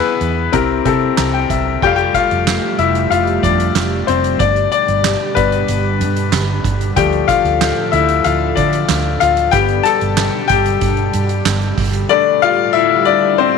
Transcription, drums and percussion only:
0.21 closed hi-hat
0.53 kick, closed hi-hat
0.85 kick, closed hi-hat
1.18 snare, clap, closed hi-hat
1.50 kick, closed hi-hat
1.82 kick, crash
1.98 closed hi-hat
2.14 kick, snare, closed hi-hat
2.31 closed hi-hat
2.47 snare, clap, closed hi-hat
2.79 closed hi-hat
2.95 closed hi-hat
3.12 closed hi-hat
3.27 closed hi-hat
3.43 kick, closed hi-hat
3.60 closed hi-hat
3.75 snare, clap, closed hi-hat
4.08 closed hi-hat
4.24 closed hi-hat
4.40 kick, closed hi-hat
4.56 closed hi-hat
4.72 closed hi-hat
4.88 closed hi-hat
5.04 snare, clap, closed hi-hat
5.37 kick, closed hi-hat
5.52 closed hi-hat
5.68 closed hi-hat
6.01 closed hi-hat
6.16 closed hi-hat
6.32 snare, clap, closed hi-hat
6.64 kick, closed hi-hat
6.81 closed hi-hat
6.97 kick, closed hi-hat
7.13 closed hi-hat
7.28 kick, snare, closed hi-hat
7.45 closed hi-hat
7.61 snare, clap, closed hi-hat
7.93 closed hi-hat
8.08 closed hi-hat
8.24 closed hi-hat
8.57 kick, closed hi-hat
8.73 closed hi-hat
8.89 snare, clap, closed hi-hat
9.21 closed hi-hat
9.37 closed hi-hat
9.52 kick, closed hi-hat
9.69 closed hi-hat
9.85 snare, closed hi-hat
10.01 closed hi-hat
10.17 snare, clap, closed hi-hat
10.49 kick, closed hi-hat
10.66 closed hi-hat
10.81 kick, closed hi-hat
10.97 closed hi-hat
11.13 closed hi-hat
11.29 closed hi-hat
11.46 snare, clap, closed hi-hat
11.62 closed hi-hat
11.78 kick, open hi-hat
11.93 closed hi-hat

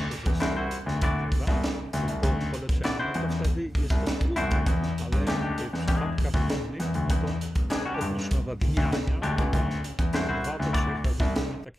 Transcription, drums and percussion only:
0.11 closed hi-hat
0.26 kick, closed hi-hat
0.40 snare, closed hi-hat
0.71 closed hi-hat
0.88 snare
1.01 kick, closed hi-hat
1.32 kick, open hi-hat
1.47 kick, snare
1.64 snare, closed hi-hat
1.93 snare, closed hi-hat
2.08 closed hi-hat
2.23 kick, closed hi-hat
2.40 snare
2.54 closed hi-hat
2.69 kick, closed hi-hat
2.84 snare, closed hi-hat
3.14 closed hi-hat
3.30 snare
3.44 kick, closed hi-hat
3.75 kick, open hi-hat
3.90 kick, snare
4.06 snare, closed hi-hat
4.21 kick
4.36 closed hi-hat
4.51 kick, closed hi-hat
4.66 kick, closed hi-hat
4.83 snare
4.98 closed hi-hat
5.13 kick, closed hi-hat
5.27 snare, closed hi-hat
5.58 closed hi-hat
5.74 snare
5.88 kick, closed hi-hat
6.18 kick, open hi-hat
6.34 kick, snare
6.50 snare, closed hi-hat
6.80 snare, closed hi-hat
6.94 closed hi-hat
7.10 kick, closed hi-hat
7.26 snare
7.41 closed hi-hat
7.55 kick, closed hi-hat
7.70 snare, closed hi-hat
8.01 closed hi-hat
8.18 snare
8.31 kick, closed hi-hat
8.62 kick, open hi-hat
8.77 kick, snare
8.92 snare, closed hi-hat
9.08 kick
9.23 closed hi-hat
9.38 kick, closed hi-hat
9.53 kick, closed hi-hat
9.70 snare
9.84 closed hi-hat
9.99 kick, closed hi-hat
10.13 snare, closed hi-hat
10.44 closed hi-hat
10.61 snare
10.74 kick, closed hi-hat
11.04 kick, open hi-hat
11.20 kick, snare
11.36 snare, closed hi-hat

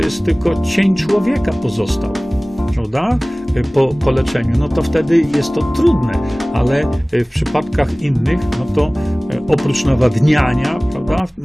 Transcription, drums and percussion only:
0.03 snare, clap, closed hi-hat
0.19 closed hi-hat
0.29 kick, closed hi-hat
0.45 closed hi-hat
0.56 closed hi-hat
0.72 closed hi-hat
0.83 closed hi-hat
0.99 closed hi-hat
1.09 snare, clap, closed hi-hat
1.25 closed hi-hat
1.36 kick, closed hi-hat
1.52 snare, closed hi-hat
1.62 closed hi-hat
1.78 closed hi-hat
1.89 kick, closed hi-hat
2.05 closed hi-hat
2.15 snare, clap, closed hi-hat
2.31 kick, closed hi-hat
2.42 closed hi-hat
2.58 closed hi-hat
2.68 kick, closed hi-hat
2.85 closed hi-hat
2.95 closed hi-hat
3.11 kick, closed hi-hat
3.21 snare, clap, closed hi-hat
3.37 closed hi-hat
3.48 kick, closed hi-hat
3.64 snare, closed hi-hat
3.74 closed hi-hat
3.91 closed hi-hat
4.01 kick, closed hi-hat
4.17 kick, closed hi-hat
4.28 snare, clap, closed hi-hat
4.44 closed hi-hat
4.55 kick, closed hi-hat
4.70 closed hi-hat
4.81 closed hi-hat
4.97 closed hi-hat
5.07 closed hi-hat
5.23 closed hi-hat
5.34 snare, clap, closed hi-hat
5.50 closed hi-hat
5.61 kick, closed hi-hat
5.77 closed hi-hat
5.87 kick, closed hi-hat
6.03 closed hi-hat
6.13 kick, closed hi-hat
6.29 snare, closed hi-hat
6.40 snare, clap, closed hi-hat
6.56 kick, closed hi-hat
6.67 closed hi-hat
6.83 closed hi-hat
6.93 kick, closed hi-hat
7.09 closed hi-hat
7.20 closed hi-hat
7.36 kick, closed hi-hat
7.46 snare, clap, closed hi-hat
7.62 closed hi-hat
7.73 kick, closed hi-hat
7.89 snare, closed hi-hat
7.99 closed hi-hat
8.15 closed hi-hat
8.26 kick, closed hi-hat
8.42 kick, closed hi-hat
8.52 snare, clap, closed hi-hat
8.68 closed hi-hat
8.79 kick, closed hi-hat
8.95 closed hi-hat
9.05 closed hi-hat
9.21 closed hi-hat
9.32 closed hi-hat
9.48 closed hi-hat
9.58 snare, clap, closed hi-hat
9.74 closed hi-hat
9.85 kick, closed hi-hat
10.01 snare, closed hi-hat
10.11 closed hi-hat
10.28 closed hi-hat
10.38 kick, closed hi-hat
10.54 closed hi-hat
10.65 snare, clap, closed hi-hat
10.80 kick, closed hi-hat
10.92 closed hi-hat
11.07 closed hi-hat

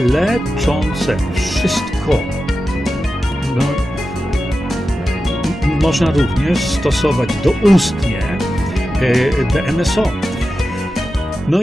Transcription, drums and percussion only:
0.09 kick, snare, closed hi-hat
0.27 closed hi-hat
0.46 closed hi-hat
0.64 kick, closed hi-hat
0.82 kick, closed hi-hat
1.00 snare, closed hi-hat
1.19 kick, closed hi-hat
1.37 kick, snare, closed hi-hat
1.56 kick, closed hi-hat
1.76 snare, closed hi-hat
1.93 kick, snare, closed hi-hat
2.12 kick, closed hi-hat
2.32 closed hi-hat
2.49 kick, closed hi-hat
2.67 kick, snare, closed hi-hat
2.86 snare, closed hi-hat
3.04 kick, closed hi-hat
3.23 kick, closed hi-hat
3.42 snare, closed hi-hat
3.60 snare, closed hi-hat
3.78 kick, closed hi-hat
3.97 closed hi-hat
4.16 closed hi-hat
4.33 kick, closed hi-hat
4.52 kick, closed hi-hat
4.70 snare, closed hi-hat
4.88 kick, closed hi-hat
5.06 kick, closed hi-hat
5.25 kick, snare, closed hi-hat
5.43 snare, closed hi-hat
5.62 kick, closed hi-hat
5.81 kick, snare
5.93 mid tom
6.06 floor tom
6.18 kick, closed hi-hat
6.36 kick, closed hi-hat
6.55 snare, closed hi-hat
6.73 kick, snare, closed hi-hat
6.92 kick, snare, closed hi-hat
7.11 snare, closed hi-hat
7.29 snare, closed hi-hat
7.47 kick, closed hi-hat
7.65 snare, closed hi-hat
7.84 closed hi-hat
8.03 kick, closed hi-hat
8.21 kick, closed hi-hat
8.40 snare, closed hi-hat
8.58 kick, closed hi-hat
8.77 kick, closed hi-hat
8.95 kick, closed hi-hat
9.14 snare, closed hi-hat
9.32 kick, closed hi-hat
9.50 kick, closed hi-hat
9.68 snare, closed hi-hat
9.86 kick, closed hi-hat
10.05 kick, closed hi-hat
10.22 snare, closed hi-hat
10.41 kick, snare, closed hi-hat
10.59 kick, closed hi-hat
10.78 closed hi-hat
10.95 snare, closed hi-hat
11.15 kick, closed hi-hat
11.32 closed hi-hat

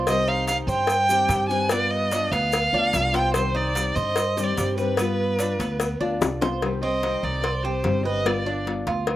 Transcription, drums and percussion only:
0.07 cowbell, maracas
0.47 cowbell, maracas
0.69 maracas
0.87 cowbell, maracas
1.09 maracas
1.29 cowbell, maracas
1.50 maracas
1.69 cowbell, maracas
2.11 cowbell, maracas
2.33 cowbell, maracas
2.52 cowbell, maracas
2.93 cowbell, maracas
3.14 cowbell, maracas
3.34 cowbell, maracas
3.75 cowbell, maracas
3.96 maracas
4.16 cowbell, maracas
4.38 maracas
4.57 cowbell, maracas
4.78 maracas
4.97 cowbell, maracas
5.39 cowbell, maracas
5.60 cowbell, maracas
5.80 cowbell, maracas
6.22 cowbell, high bongo, maracas
6.42 cowbell, low bongo, maracas
6.62 cowbell
7.03 cowbell
7.44 cowbell
7.84 cowbell
8.26 cowbell
8.67 cowbell
8.87 cowbell
9.07 cowbell

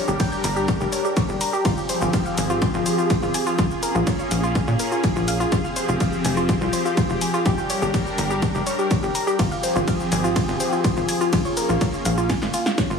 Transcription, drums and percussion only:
0.08 shaker
0.20 kick, ride, shaker
0.32 shaker
0.44 open hi-hat, shaker
0.56 shaker
0.68 kick, ride, shaker
0.81 shaker
0.92 open hi-hat, shaker
1.05 shaker
1.17 kick, ride, shaker
1.29 shaker
1.41 open hi-hat, shaker
1.53 shaker
1.65 kick, ride, shaker
1.77 shaker
1.89 open hi-hat, shaker
2.01 shaker
2.13 kick, ride, shaker
2.26 shaker
2.38 open hi-hat, shaker
2.50 shaker
2.62 kick, ride, shaker
2.74 shaker
2.86 open hi-hat, shaker
2.98 shaker
3.10 kick, ride, shaker
3.22 shaker
3.34 open hi-hat, shaker
3.47 shaker
3.59 kick, ride, shaker
3.71 shaker
3.83 open hi-hat, shaker
3.95 shaker
4.07 kick, ride, shaker
4.19 shaker
4.31 open hi-hat, shaker
4.43 shaker
4.55 kick, ride, shaker
4.68 shaker
4.79 open hi-hat, shaker
4.92 shaker
5.04 kick, ride, shaker
5.16 shaker
5.28 open hi-hat, shaker
5.40 shaker
5.52 kick, ride, shaker
5.64 shaker
5.76 open hi-hat, shaker
5.88 shaker
6.00 kick, ride, shaker
6.13 shaker
6.25 open hi-hat, shaker
6.37 shaker
6.49 kick, ride, shaker
6.61 shaker
6.73 open hi-hat, shaker
6.85 shaker
6.97 kick, ride, shaker
7.10 shaker
7.21 open hi-hat, shaker
7.34 shaker
7.46 kick, ride, shaker
7.58 shaker
7.70 open hi-hat, shaker
7.82 shaker
7.94 kick, ride, shaker
8.06 shaker
8.18 open hi-hat, shaker
8.30 shaker
8.42 kick, ride, shaker
8.55 shaker
8.67 open hi-hat, shaker
8.79 shaker
8.91 kick, ride, shaker
9.03 shaker
9.15 open hi-hat, shaker
9.27 shaker
9.39 kick, ride, shaker
9.52 shaker
9.63 open hi-hat, shaker
9.76 shaker
9.88 kick, ride, shaker
10.00 shaker
10.12 open hi-hat, shaker
10.24 shaker
10.36 kick, ride, shaker
10.48 shaker
10.60 open hi-hat, shaker
10.73 shaker
10.84 kick, ride, shaker
10.97 shaker
11.09 open hi-hat, shaker
11.21 shaker
11.33 kick, ride, shaker
11.45 shaker
11.57 open hi-hat, shaker
11.69 shaker
11.81 kick, ride, shaker
11.93 shaker
12.05 open hi-hat, shaker
12.18 shaker
12.30 kick, snare, ride, shaker
12.42 snare, shaker
12.54 open hi-hat, shaker
12.66 snare, shaker
12.78 kick, snare, ride, shaker
12.90 shaker

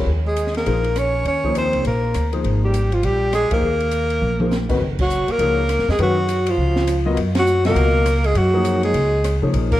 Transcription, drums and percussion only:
0.36 hi-hat pedal, ride
0.47 snare
0.54 snare, ride
0.66 ride
0.84 ride
0.96 cross-stick, hi-hat pedal, ride
1.25 ride
1.44 kick
1.55 hi-hat pedal, ride
1.73 ride
1.85 ride
2.14 cross-stick, hi-hat pedal, ride
2.33 ride
2.44 ride
2.74 hi-hat pedal, ride
2.92 ride
3.03 ride
3.33 cross-stick, hi-hat pedal, ride
3.51 kick, ride
3.80 ride
3.91 hi-hat pedal, ride
4.10 ride
4.22 mid tom
4.40 mid tom
4.51 snare, hi-hat pedal
4.69 kick, crash
4.99 kick, crash
5.10 hi-hat pedal
5.28 ride
5.39 ride
5.69 cross-stick, hi-hat pedal, ride
5.79 snare
5.89 snare
5.99 ride
6.29 hi-hat pedal, ride
6.46 ride
6.76 snare
6.87 cross-stick, hi-hat pedal, ride
7.17 ride
7.35 snare, ride
7.47 hi-hat pedal
7.65 snare, ride
7.76 ride
8.06 cross-stick, hi-hat pedal, ride
8.24 ride
8.35 ride
8.65 hi-hat pedal, ride
8.83 ride
8.94 ride
9.24 cross-stick, hi-hat pedal, ride
9.54 ride
9.72 kick, crash

